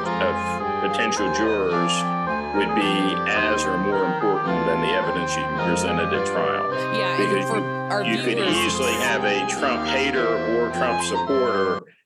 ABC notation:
X:1
M:3/4
L:1/16
Q:1/4=108
K:Fm
V:1 name="Violin"
b2 a2 g2 f2 a2 e2 | [K:Cm] f2 g2 a4 g2 d2 | e2 g6 =a4 | g4 e4 d4 |
e4 g4 f2 e d | [K:Fm] c'/2 d'/2 c'3 b g a g f4 | =e4 g a c' b c'4 |]
V:2 name="Oboe"
F4 A4 c3 z | [K:Cm] d4 c2 B A G4 | c4 B2 A G F4 | c4 B2 A G F2 d2 |
c8- c2 z2 | [K:Fm] c2 A6 G2 B2 | c8 =e2 G2 |]
V:3 name="Harpsichord"
[A,CA]12 | [K:Cm] [CDA]8 [=B,DG]4 | [CEG]8 [=B,F]4 | [CG]4 [A,CF]4 [=B,D]4 |
[CE]12 | [K:Fm] [A,CF]8 [B,EG]4 | [B,CG]12 |]
V:4 name="Harpsichord" clef=bass
F,,4 G,,4 E,,4 | [K:Cm] F,,4 D,,4 F,,4 | E,,4 E,4 D,,4 | E,,4 F,,4 G,,4 |
C,8- C,2 z2 | [K:Fm] F,,4 C,,4 E,,4 | =E,,4 F,,4 G,,4 |]
V:5 name="Cello" clef=bass
F,,4 G,,4 E,,4 | [K:Cm] F,,4 D,,4 F,,4 | E,,4 E,4 D,,4 | E,,4 F,,4 G,,4 |
C,8- C,2 z2 | [K:Fm] F,,4 C,,4 E,,4 | =E,,4 F,,4 G,,4 |]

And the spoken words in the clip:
of potential jurors would be as or more important than the evidence that you presented at trial yeah. Because for you, our you viewers, could easily have a Trump hater or Trump supporter